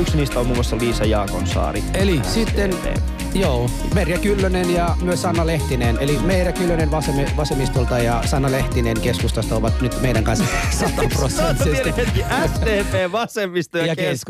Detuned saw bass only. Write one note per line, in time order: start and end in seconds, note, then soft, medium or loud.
0.32 0.40 F1 medium
0.44 0.52 F1 medium
0.68 0.76 F1 medium
0.92 1.00 F1 medium
1.28 1.36 F1 loud
1.40 1.48 F2 medium
1.76 1.84 G#1 loud
1.88 1.96 G#1 medium
2.24 2.32 D#1 loud
2.36 2.44 D#1 medium
2.60 2.68 D#1 medium
2.84 2.92 D#1 medium
3.20 3.28 A#1 medium
3.32 3.40 D#1 medium
3.68 3.76 D#1 loud
3.80 3.88 D#1 medium
4.16 4.24 G#1 loud
4.28 4.36 G#1 medium
4.52 4.60 G#1 medium
4.76 4.84 G#1 medium
5.12 5.20 G#2 medium
5.24 5.32 G#2 medium
5.60 5.68 D#2 medium
5.72 5.80 A#1 medium
6.08 6.16 D#1 loud
6.20 6.28 D#1 medium
6.44 6.52 D#1 medium
6.68 6.76 D#1 medium
7.04 7.12 A#1 loud
7.16 7.24 D#1 medium
7.52 7.60 D#1 loud
7.64 7.72 D#1 medium
8.00 8.08 F1 loud
8.12 8.20 F1 medium
8.36 8.44 F1 medium
8.60 8.68 F1 medium
8.96 9.04 F1 medium
9.08 9.16 F2 medium
9.44 9.52 G#1 medium
9.56 9.64 G#1 medium
9.92 10.00 D#1 loud
10.04 10.12 D#1 medium
10.28 10.36 D#1 medium
10.52 10.60 D#1 medium
10.88 10.96 A#1 medium
11.00 11.08 D#1 medium
11.36 11.44 D#1 medium
11.48 11.56 D#1 medium
11.84 11.92 G#1 loud
11.96 12.04 G#1 medium
12.20 12.28 G#1 medium
12.44 12.52 G#1 medium
12.80 12.88 G#1 medium
12.92 13.00 G#2 medium